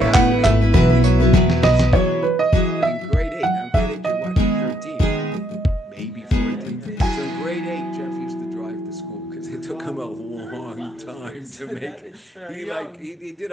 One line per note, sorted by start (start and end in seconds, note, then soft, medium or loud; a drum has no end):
0.00 0.41 A1 medium
0.00 0.28 B3 medium
0.00 0.15 B3 soft
0.00 0.28 E4 medium
0.00 0.15 E4 medium
0.00 0.29 A4 medium
0.00 0.15 B4 medium
0.00 0.14 C#5 medium
0.00 0.16 E5 loud
0.00 0.29 E5 medium
0.14 0.31 A3 medium
0.14 0.32 B3 medium
0.14 0.31 E4 loud
0.14 0.30 B4 medium
0.14 0.42 F#5 loud
0.14 kick loud
0.14 clap loud
0.31 0.44 B3 soft
0.31 0.44 E4 soft
0.31 0.44 B4 medium
0.43 0.72 G#1 medium
0.43 0.61 A3 medium
0.43 0.61 B3 medium
0.43 0.61 E4 medium
0.43 0.60 A4 medium
0.43 0.60 B4 medium
0.43 1.59 E5 medium
0.43 clap medium
0.43 tambourine medium
0.61 0.73 B3 soft
0.61 0.74 E4 medium
0.61 0.74 B4 medium
0.73 1.30 B1 loud
0.73 0.90 B2 medium
0.73 0.90 E3 medium
0.73 0.90 F#3 medium
0.73 1.47 B3 medium
0.73 0.90 B3 medium
0.73 1.47 E4 medium
0.73 0.89 E4 medium
0.73 1.47 F#4 medium
0.73 0.89 B4 medium
0.73 1.48 E5 medium
0.73 kick loud
0.90 1.01 F#3 soft
0.90 1.02 B3 soft
0.90 1.03 E4 medium
0.90 1.03 B4 medium
1.03 1.19 F#3 medium
1.03 1.20 B3 medium
1.03 1.19 E4 medium
1.03 1.19 B4 medium
1.03 1.19 C#5 medium
1.03 tambourine medium
1.20 1.33 F#3 medium
1.20 1.33 B3 medium
1.20 1.34 E4 medium
1.20 1.33 B4 medium
1.33 1.61 E2 loud
1.33 1.63 B2 medium
1.33 1.63 E3 medium
1.33 1.62 F#3 medium
1.33 1.63 B3 loud
1.33 1.63 E4 loud
1.33 1.64 B4 loud
1.33 kick loud
1.33 snare medium
1.50 snare medium
1.63 1.90 B1 medium
1.63 1.92 F#3 medium
1.63 1.92 B3 medium
1.63 1.93 E4 medium
1.63 1.94 B4 medium
1.63 1.94 D#5 medium
1.63 snare loud
1.79 snare medium
1.93 2.21 E3 medium
1.93 2.23 F#3 medium
1.93 2.23 B3 medium
1.93 2.23 E4 medium
1.93 2.23 G#4 medium
1.93 2.24 C#5 medium
1.93 kick loud
2.23 2.47 E3 medium
2.23 2.48 F#3 medium
2.23 2.39 B4 medium
2.39 2.84 D#5 loud
2.52 2.82 E3 medium
2.52 2.83 F#3 medium
2.52 2.83 B3 medium
2.52 2.83 E4 medium
2.52 2.83 G#4 medium
2.52 kick loud
2.83 2.98 E3 medium
2.83 3.00 F#3 medium
2.83 3.45 E5 medium
2.99 3.23 E3 soft
2.99 3.24 F#3 soft
3.13 kick loud
3.42 3.67 E3 medium
3.42 3.69 F#3 medium
3.42 3.74 F#5 medium
3.74 3.90 E3 medium
3.74 3.91 F#3 medium
3.74 3.91 B3 medium
3.74 3.91 E4 medium
3.74 3.92 G#4 medium
3.74 3.81 E5 medium
3.74 kick medium
3.91 4.04 E3 soft
3.91 4.06 F#3 soft
4.04 4.21 E3 medium
4.04 4.23 F#3 medium
4.04 6.27 D#5 medium
4.22 4.36 E3 soft
4.22 4.36 F#3 soft
4.36 4.66 D#3 medium
4.36 4.68 G#3 medium
4.36 4.68 B3 medium
4.36 4.68 D#4 medium
4.36 4.68 G#4 medium
4.36 kick loud
4.67 4.93 D#3 soft
4.67 4.94 G#3 medium
4.99 5.31 D#3 medium
4.99 5.32 G#3 medium
4.99 5.32 B3 medium
4.99 5.32 D#4 medium
4.99 5.32 G#4 medium
4.99 kick medium
5.32 5.48 D#3 medium
5.32 5.50 G#3 medium
5.49 5.75 D#3 soft
5.49 5.76 G#3 medium
5.65 kick medium
5.97 6.24 D#3 soft
5.97 6.26 G#3 medium
6.31 6.48 D#3 medium
6.31 6.50 G#3 medium
6.31 6.50 B3 medium
6.31 6.50 D#4 medium
6.31 6.50 G#4 medium
6.31 kick medium
6.50 6.64 D#3 soft
6.50 6.65 G#3 soft
6.65 6.82 D#3 medium
6.65 6.84 G#3 medium
6.83 6.97 D#3 soft
6.83 6.99 G#3 soft
6.97 11.29 E3 medium
6.97 11.30 F#3 medium
6.97 11.31 B3 medium
6.97 kick medium
6.97 crash medium
7.01 11.32 E4 medium
7.01 11.33 G#4 medium
7.01 11.27 G#5 medium